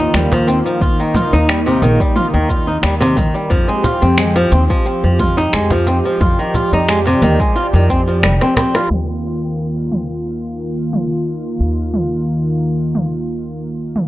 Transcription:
Already playing: D#3 A#3 D#4 F4
0.14 D#2 G3, finger snap, mid tom, shaker
0.32 F3, cajon bass, cajon slap, shaker
0.48 C4, cajon slap, shaker
0.65 F3, shaker
0.80 D#2 D#4 F4, kick, shaker
1.00 D#3, shaker
1.14 F4, cajon bass, mid tom, shaker
1.33 D#2 D#4, shaker
1.49 G3, finger snap, shaker
1.66 C3, cajon slap
1.82 A#1 D#3, shaker
2.00 G3, kick, shaker
2.16 F4, mid tom, shaker
2.34 D#2 D#3
2.49 F4, kick, shaker
2.67 D#4, shaker
2.83 D#2 G3, finger snap, shaker
3.00 C3, cajon slap, shaker
3.16 D#3, kick, cajon bass, mid tom, shaker
3.34 G3, cajon slap, shaker
3.50 F2 F3 C4 G4, kick, shaker
3.68 G#3, shaker
3.84 F4, cajon bass, shaker
4.02 F2 C4, shaker
4.18 G#3, finger snap, mid tom, shaker
4.36 F3, cajon slap
4.51 D#2 C4, shaker
4.70 F3, kick, shaker
4.85 C4, shaker
5.04 F2 F3
5.19 F4, kick, mid tom, shaker
5.37 D#4, cajon slap, shaker
5.53 F2 G#3, finger snap, shaker
5.70 F3, cajon bass, cajon slap, shaker
5.87 C4, cajon slap, shaker
6.05 F3, shaker
6.21 F2 F4 D5, kick, mid tom, shaker
6.39 D#3, shaker
6.54 F4, cajon bass, shaker
6.72 F2 D#4, shaker
6.89 G#3, finger snap, shaker
7.06 C3, cajon slap, shaker
7.22 D#2 D#3, mid tom, shaker
7.40 G#3, kick, shaker
7.56 F4, shaker
7.74 F2 D#3, cajon slap, shaker
7.89 C4, kick, shaker
8.08 F3, shaker
8.23 F1 G3, finger snap, cross-stick, mid tom, shaker
8.41 C4, cross-stick, cajon slap, shaker
8.57 C4, cajon bass, cross-stick, shaker
8.75 F4, cross-stick, cajon slap, shaker
8.90 D#2 D#3 A#3 F4, mid tom
9.92 mid tom
10.93 mid tom
11.60 D#2
11.94 mid tom
12.95 mid tom
13.96 mid tom

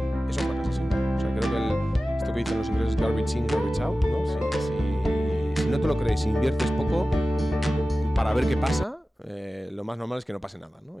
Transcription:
Already playing: C2 G3 E4 C5
0.00 C4 E4 G4
0.13 G3 C4 E4
0.39 C3 G3 C4 E4 G4 B4, clap
0.64 B1 G3 C4 E4 G4
0.77 C4 E4 G4
0.90 C2 C3 G3 C4 E4 G4 C5, kick
1.16 G3 C4 E4 G4
1.43 C3 G3 C4 E4 G4 D5, clap
1.68 G1 G3 C4 E4 G4 C5
1.80 C4 E4 G4
1.95 C2 E5, kick
2.06 C4 E4 G4
2.20 G3 E4 C5
2.45 C3 G3 C4 E4 G4, clap
2.72 C2 G3 C4 E4 G4
2.84 C4 E4 G4
2.97 D2 D3 A3 D4 F4 F#4 A4 D5, kick
3.01 F#4 A4
3.23 A3 D4 F#4 A4
3.49 D3 A3 D4 F#4 A4 B4, clap
3.75 A1 A3 D4 F#4 A4
3.89 D4 F#4 A4
4.02 D2 A4, kick
4.14 D4 F#4 A4
4.27 A3 F#4 C#5
4.35 D5
4.41 C5
4.53 D3 A3 D4 F#4 A4 B4, clap
4.78 C2 A3 D4 F#4 A4
4.92 D4 F#4 A4
5.03 D2 D3 A3 D4 F#4 A4 E5, kick
5.29 A3 D4 F#4 A4
5.56 D3 A3 D4 F#4 A4, clap
5.82 A1 A3 D4 F#4 A4 D5
5.94 D4 F#4 A4
6.08 D2 F#5, kick
6.20 D4 F#4 A4
6.34 A3 F#4 D5
6.59 D3 A3 D4 F#4 A4 A5, clap
6.87 C2 A3 D4 F#4 A4
6.99 D4 F#4 A4
7.11 D2 D3 A3 D4 F#4 A4 D5, kick
7.38 A3 D4 F#4 A4, tambourine
7.51 D2 A3 D4 F#4 A4 D5
7.63 D3 A3 D4 F#4 A4, clap
7.77 D4 F#4 A4
7.90 D2, tambourine
8.03 D4 F#4 A4
8.16 F#4 C5, kick
8.28 D4 F#4 A4 B4
8.41 D2 A3 D4 E4 F#4 A4, tambourine
8.56 C4 D4 F#4 A4
8.67 D3 A3 D4 F#4 A4 B4, clap

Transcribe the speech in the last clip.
eso fracasa siempre. O sea, creo que el, esto que dicen los ingleses, garbage in, garbage out, ¿no? Si, si, si no te lo crees, si inviertes poco, para ver qué pasa, eh, lo más normal es que no pase nada, ¿no?